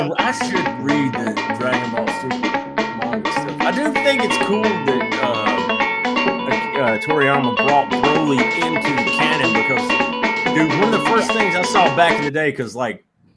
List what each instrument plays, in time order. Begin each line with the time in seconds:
0.19 fingered electric bass A1, clean electric guitar C#4, kick, cross-stick, low agogo
0.41 clean electric guitar B3, closed hi-hat
0.55 cross-stick, low agogo
0.66 clean electric guitar C#4, kick
0.79 fingered electric bass A2
0.89 clean electric guitar A3, cross-stick, closed hi-hat, low agogo
1.13 fingered electric bass A1, clean electric guitar B3, kick
1.27 clean electric guitar A3
1.37 cross-stick, closed hi-hat, low agogo
1.49 fingered electric bass A2, clean electric guitar C#4
1.61 kick
1.72 clean electric guitar B3, cross-stick, low agogo
1.83 fingered electric bass G1, closed hi-hat
1.97 clean electric guitar A3
2.07 fingered electric bass F#1, clean electric guitar C#4, kick, cross-stick, low agogo
2.31 clean electric guitar B3, closed hi-hat
2.43 cross-stick, low agogo
2.54 clean electric guitar C#4, kick
2.65 fingered electric bass C#2
2.78 clean electric guitar A3, cross-stick, closed hi-hat, low agogo
3.02 fingered electric bass D2, clean electric guitar B3, kick
3.13 clean electric guitar A3
3.25 cross-stick, closed hi-hat, low agogo
3.36 fingered electric bass D3, clean electric guitar C#4
3.48 kick
3.60 clean electric guitar B3, cross-stick, low agogo
3.71 fingered electric bass A#1, closed hi-hat
3.85 clean electric guitar A3
3.95 fingered electric bass A1, clean electric guitar C#4 A4, kick, cross-stick, muted conga, low agogo
4.19 clean electric guitar B3 B4, closed hi-hat
4.30 clean electric guitar C#5, cross-stick, low agogo
4.41 clean electric guitar C#4, kick, high conga
4.52 fingered electric bass A2, clean electric guitar B4
4.64 clean electric guitar A3 A4, cross-stick, closed hi-hat, low agogo
4.88 fingered electric bass A1, clean electric guitar B3 B4, kick, muted conga, high conga
5.00 clean electric guitar A3 A4
5.11 cross-stick, closed hi-hat, muted conga, low agogo
5.23 fingered electric bass A2, clean electric guitar C#4 B4
5.34 clean electric guitar C#5, kick
5.46 clean electric guitar B3, cross-stick, low agogo
5.57 fingered electric bass A1, clean electric guitar B4, closed hi-hat, muted conga, high conga
5.69 clean electric guitar A3 C#5
5.80 fingered electric bass F#1, clean electric guitar C#4 A4, kick, cross-stick, muted conga, low agogo
6.05 clean electric guitar B3 B4, closed hi-hat
6.16 clean electric guitar C#5, cross-stick, low agogo
6.26 clean electric guitar C#4, kick, high conga, low conga
6.39 fingered electric bass C#2, clean electric guitar B4
6.51 clean electric guitar A3 A4, cross-stick, closed hi-hat, low agogo
6.75 clean electric guitar B4, muted clean electric guitar stroke
6.87 clean electric guitar A3 A4
7.10 clean electric guitar C#4 B4
7.21 clean electric guitar C#5
7.34 clean electric guitar B3
7.44 clean electric guitar B4
7.57 clean electric guitar A3 C#5
7.68 fingered electric bass A1, clean electric guitar C#4, muted clean electric guitar stroke, kick, cross-stick, closed hi-hat, muted conga, low agogo, maracas
7.91 clean electric guitar B3 B4, closed hi-hat, high conga, maracas
8.03 fingered electric bass E2, clean electric guitar C#5, cross-stick, closed hi-hat, low agogo
8.15 fingered electric bass A1, clean electric guitar C#4, kick, closed hi-hat, high conga, maracas
8.27 clean electric guitar B4
8.37 fingered electric bass C#2, clean electric guitar A3 A4, cross-stick, closed hi-hat, muted conga, low agogo, maracas
8.50 fingered electric bass E2, closed hi-hat
8.61 clean electric guitar B3 B4, kick, closed hi-hat, muted conga, maracas
8.72 fingered electric bass F#1, clean electric guitar A3 A4, maracas
8.83 cross-stick, closed hi-hat, muted conga, low agogo, maracas
8.96 clean electric guitar C#4 A4, closed hi-hat, maracas
9.06 clean electric guitar C#5, kick, closed hi-hat, high conga, maracas
9.19 clean electric guitar B3, cross-stick, low agogo, maracas
9.30 fingered electric bass E2, clean electric guitar B4, closed hi-hat, maracas
9.43 clean electric guitar E3 C#5, closed hi-hat
9.53 fingered electric bass F#1, clean electric guitar C#4 A4, kick, cross-stick, closed hi-hat, muted conga, low agogo, maracas
9.77 clean electric guitar B3 B4, closed hi-hat, maracas
9.88 fingered electric bass A1, clean electric guitar C#5, cross-stick, closed hi-hat, low agogo
9.99 fingered electric bass E2, clean electric guitar C#4, kick, closed hi-hat, high conga, maracas
10.13 clean electric guitar B4
10.22 fingered electric bass F#1, clean electric guitar A3 A4, cross-stick, closed hi-hat, muted conga, low agogo, maracas
10.35 fingered electric bass E1, closed hi-hat
10.46 fingered electric bass D2, clean electric guitar B3 B4, kick, closed hi-hat, muted conga, high conga, low conga, maracas
10.57 fingered electric bass D2, clean electric guitar A3 A4, maracas
10.69 fingered electric bass D3, cross-stick, closed hi-hat, muted conga, low conga, low agogo, maracas
10.82 clean electric guitar C#4 B4, closed hi-hat, maracas
10.92 clean electric guitar C#5, kick, closed hi-hat, high conga, maracas
11.05 clean electric guitar B3, cross-stick, low agogo, maracas
11.16 fingered electric bass E2, muted clean electric guitar stroke, closed hi-hat
11.29 clean electric guitar A3 C#5, closed hi-hat
11.39 fingered electric bass A1, clean electric guitar C#4 A4, kick, cross-stick, closed hi-hat, muted conga, low agogo, maracas
11.62 clean electric guitar B4, muted clean electric guitar stroke, closed hi-hat, high conga
11.75 fingered electric bass E2, clean electric guitar C#5, cross-stick, closed hi-hat, low agogo
11.85 fingered electric bass A1, clean electric guitar C#4, kick, closed hi-hat, high conga, maracas
11.99 clean electric guitar B4
12.09 fingered electric bass C#2, clean electric guitar A3 A4, cross-stick, closed hi-hat, muted conga, low agogo, maracas
12.22 fingered electric bass E2, closed hi-hat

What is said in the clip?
wanna- I should read the Dragon Ball Super manga stuff. I do think it's cool that uh, uh, Toriyama brought Broly into the canon because, dude, one of the first Yeah. things I saw back in the day, because like